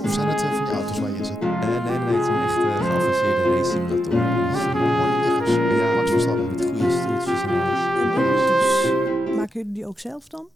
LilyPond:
<<
  \new Staff \with { instrumentName = "Trumpet" } { \time 6/8 \key aes \major \tempo 4. = 89 aes'2 r4 | \key f \minor f'4 g'8 aes'4. | c''2~ c''8 r8 | f'4 g'8 aes'4. |
bes'2~ bes'8 r8 | f'4 g'8 g'4. | c''2~ c''8 r8 | }
  \new Staff \with { instrumentName = "Nylon-string guitar" } { \time 6/8 \key aes \major <aes, ees aes c' ees' aes'>8 <aes c' ees' aes'>8 <aes c' ees' aes'>8 <aes, ees aes c' ees' aes'>8 <aes c' ees' aes'>8 <aes c' ees' aes'>8 | \key f \minor <f, c f aes c' f'>8 <f aes c' f'>8 <f aes c' f'>8 <f, c f aes c' f'>8 <f aes c' f'>8 <f aes c' f'>8 | <f, c f aes c' f'>8 <f aes c' f'>8 <f aes c' f'>8 <f, c f aes c' f'>8 <f aes c' f'>8 <f aes c' f'>8 | <bes, f aes des' f'>8 <aes des' f'>8 <f aes des' f'>8 <bes, f aes des' f'>8 <f aes des' f'>8 <aes des' f'>8 |
<bes, f aes des' f'>8 <aes des' f'>8 <f aes des' f'>8 <bes, f aes des' f'>8 <f aes des' f'>8 <aes des' f'>8 | <c f c' f' g'>8 <c' f' g'>8 <f c' f' g'>8 <c f c' f' g'>8 <f c' f' g'>8 <c' f' g'>8 | <c g c' e' g'>8 <c' e' g'>8 <g c' e' g'>8 <c g c' e' g'>8 <g c' e' g'>8 <c' e' g'>8 | }
>>